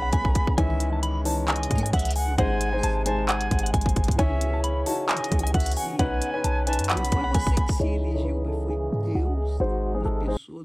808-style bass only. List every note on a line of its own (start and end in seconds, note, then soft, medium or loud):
0.00 0.12 B1 loud
0.13 0.35 B1 loud
0.58 1.67 C#2 loud
1.71 1.92 G#2 loud
1.93 2.37 C#2 loud
2.38 2.82 G#1 loud
2.84 3.49 G#1 loud
3.51 3.73 G#1 loud
3.74 4.10 G#1 loud
4.08 4.18 G#2 loud
4.19 4.84 C#2 loud
5.32 5.53 C#2 loud
5.54 5.76 C#2 loud
5.99 6.21 B1 loud
6.44 6.81 B1 loud
6.79 6.97 F#2 loud
6.96 7.11 B1 loud
7.12 7.34 B1 loud
7.35 7.56 B1 loud
7.80 8.89 C#2 loud
8.93 9.14 G#2 loud
9.15 9.58 C#2 loud
9.60 10.04 G#1 loud
10.05 10.37 G#1 loud